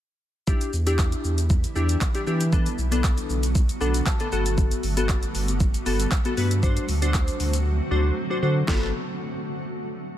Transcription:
0.47 D3 E3 G3 B3 D4 E4 G4, kick, shaker
0.61 closed hi-hat, shaker
0.73 E2, shaker
0.86 D4 E4 G4, closed hi-hat, shaker
0.99 kick, clap, shaker
1.12 closed hi-hat, shaker
1.24 E2, shaker
1.38 closed hi-hat, shaker
1.50 kick, shaker
1.64 closed hi-hat, shaker
1.75 E2 D4 E4 G4, shaker
1.89 closed hi-hat, shaker
2.01 kick, clap, shaker
2.15 D4 E4 G4, closed hi-hat, shaker
2.27 E3 D4 E4 G4, shaker
2.41 closed hi-hat, shaker
2.52 F#3 A3 B3 D4 F#4 A4, kick, shaker
2.66 closed hi-hat, shaker
2.78 B1, shaker
2.91 B3 D4 A4, closed hi-hat, shaker
3.04 kick, clap, shaker
3.18 closed hi-hat, shaker
3.30 B1, shaker
3.43 closed hi-hat, shaker
3.55 kick, shaker
3.69 closed hi-hat, shaker
3.81 B1 B3 D4 A4 F#5, shaker
3.94 closed hi-hat, shaker
4.06 A5, kick, clap, shaker
4.20 B3 D4 A4, closed hi-hat, shaker
4.32 G1 G3 B3 F#4 A4, shaker
4.46 closed hi-hat, shaker
4.58 kick, shaker
4.71 closed hi-hat, shaker
4.83 G1, open hi-hat, shaker
4.97 B3 F#4 A4, closed hi-hat, shaker
5.09 kick, clap, shaker
5.23 closed hi-hat, shaker
5.35 G1, open hi-hat, shaker
5.48 closed hi-hat, shaker
5.60 kick, shaker
5.74 closed hi-hat, shaker
5.86 G1 B3 F#4 A4, open hi-hat, shaker
6.00 closed hi-hat, shaker
6.11 kick, clap, shaker
6.25 B3 F#4 A4, closed hi-hat, shaker
6.37 G2 B3 F#4 B4, open hi-hat, shaker
6.51 closed hi-hat, shaker
6.63 F#3 C4 D4 F#4 C5, kick, shaker
6.77 closed hi-hat, shaker
6.89 D2, open hi-hat, shaker
7.02 D4 F#4 C5, closed hi-hat, shaker
7.14 kick, clap, shaker
7.28 closed hi-hat, shaker
7.40 D2, open hi-hat, shaker
7.53 closed hi-hat, shaker
7.91 D2 D4 F#4 C5
8.30 D4 F#4 C5
8.42 D3 D4 F#4 C5
8.68 G1 B3 F#4 A4, kick, snare, clap

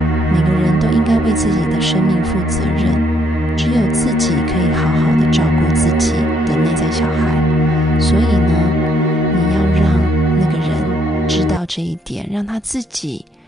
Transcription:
Already playing: D#2 D#3 A#3 F#4
2.55 D#2 D#3
3.89 F#4

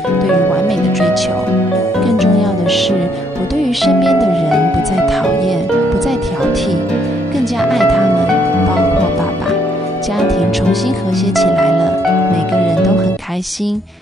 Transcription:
Already playing: F#5
0.04 G#2 C#3 F#3 B3 C#4 E4 B4 D#5
0.26 G#2 C#5
0.77 F#3 B3 E4
1.00 G#2 B2 D#5
1.46 F#3 B3 E4
1.72 A2 C#5
1.94 G#2 F#3 B3 D4 G#4 B4
2.18 B2 F#3 B3 D4 D5
2.66 A2 C#5
2.87 C#3 B3 F4 A4 C#5 F5
3.35 B3 F4 A4
3.81 C#3 F#3 A3 E4 G#4 E5 F#5
4.04 C#3 E5
4.51 C#3 A3 E4 G#4 F#5
4.76 C#3
4.98 C#3 E5
5.20 A2 A3 C#5
5.25 E4 G#4
5.69 G2 C3 E3 A#3 C4 A#4 D5
5.73 D4
6.37 G2 C5
6.42 E3 A#3 D4
6.66 G2
6.89 E3 A#3 D4
7.36 E3 A3
7.57 B2 C#3 A4 B4 D5 E5 C#6
7.80 C#3 E5
8.27 D3 E3 A3 D4 F#5
8.53 F#2
8.75 C#3 E5
8.97 B2 E3 D5
9.01 A3 D4
9.46 B2 E3 A3 D4 G4 D5 F#5
10.17 A2 G3 C#4 F4 C#5
10.42 A2 C#4 G4 F5
10.65 G3 C#4 F4
11.12 F#3 C#4 E4
11.34 C#3 F#4 C#5 E5
11.57 C#3 E5
12.05 D3 F#3 C#4 E4 F#5
12.30 A2
12.51 C#3 E5
12.76 A2 F#3 C#4 E4 C#5

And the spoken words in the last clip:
对于完美的追求。更重要的是，我对于身边的人不再讨厌，不再挑剔，更加爱他们，包括爸爸。家庭重新和谐起来了，每个人都很开心，